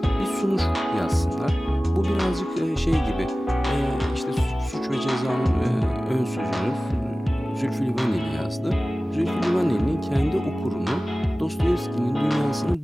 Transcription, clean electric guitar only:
0.03 A3 C#4 G#4
0.75 A3 C#4 G#4
1.48 A3 C#4 G#4
2.04 A3 C#4 G#4
2.56 muted clean electric guitar stroke
2.93 C#4 E4 G4
3.65 C#4 E4 G4
4.37 B3 E4 A4
4.93 B3 E4 G#4
5.46 muted clean electric guitar stroke
5.81 A3 C#4 G#4
6.37 A3 C#4 G#4
6.90 muted clean electric guitar stroke
7.26 A3 C#4 A4
8.18 A3 C#4 E4
8.70 A3 E4 F#4 G#4
9.26 A3 E4 F#4 G#4
9.79 muted clean electric guitar stroke
10.15 A3 E4 F#4 G#4
11.07 A3 E4 F#4 G#4
11.59 A3 C#4 G#4
12.15 A3 C#4 G#4
12.68 muted clean electric guitar stroke

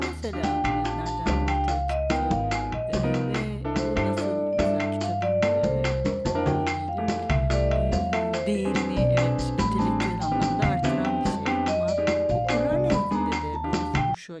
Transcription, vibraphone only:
0.43 G5
0.85 A5
1.06 A5
1.48 G5
1.69 F5
1.90 D#5
2.11 G5
2.31 F5
2.53 G#5
2.74 D#5
3.78 C5
4.20 D5
4.53 D5
4.59 E5
5.03 F5
5.23 D5
5.64 C5
6.25 A5
6.38 F#5
6.46 G5
6.89 F5
7.29 E5
7.51 D5
7.67 D#5 E5
7.92 F5
8.13 E5
8.33 C5
8.55 B4
8.96 D5
9.17 B4
9.59 B5
9.78 A5
10.20 G5
10.62 F5
10.83 E5
11.04 G5
11.26 A5
11.48 G5
11.68 D#5
11.89 D5
12.31 F5
12.45 C5
12.51 D5
12.94 B5
13.14 A#5
13.55 A5
13.97 G5

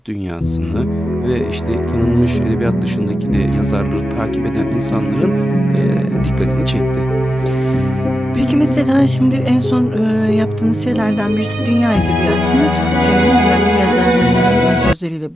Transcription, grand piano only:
0.41 E2
0.74 G#3
1.06 F#4
1.39 G#4
1.71 F#4
2.02 B2
2.35 G#3
2.66 F#3
2.98 G#3
3.29 C#2
3.61 G#3
3.93 E4
4.25 F#4
4.58 E4
4.90 G#2
5.21 G#3
5.53 F#3
5.84 G#3
6.15 C2
6.47 C4
6.78 G4
7.10 A4
7.42 G4
7.74 G2
8.05 C4
8.36 B3
8.67 C4
8.98 C3
9.31 C4
9.64 G#4
9.95 A4
10.28 G#4
10.61 D#3
10.94 C4
11.26 A4
11.61 C4
11.95 E2
12.28 G#4
12.60 B3
12.92 C#4
13.25 B3
13.57 G#4
13.89 B3
14.21 B2
14.53 B3
14.84 C#2

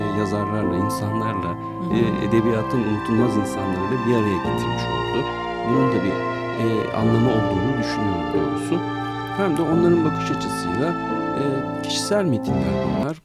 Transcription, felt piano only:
Already playing: A1
0.62 C4 E4 A4
1.90 C2
3.17 C4 E4 G4
4.45 A#1
5.73 C4 F4 A#4
7.01 A#1
8.34 D4 G4 A4
9.72 A1
11.09 C4 E4 A4
12.47 C2

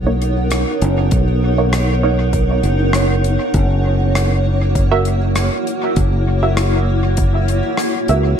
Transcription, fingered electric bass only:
Already playing: B1
0.82 F#1
1.12 B1
2.63 F#1
3.54 F#1
5.97 F#1
8.09 C#2

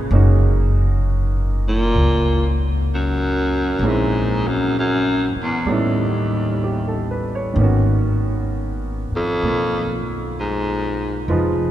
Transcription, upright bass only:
0.11 F#1
1.95 C#2
3.79 A#1
5.36 muted upright bass stroke
5.65 A1
7.56 G#1
9.11 muted upright bass stroke
9.42 B1
11.28 F1

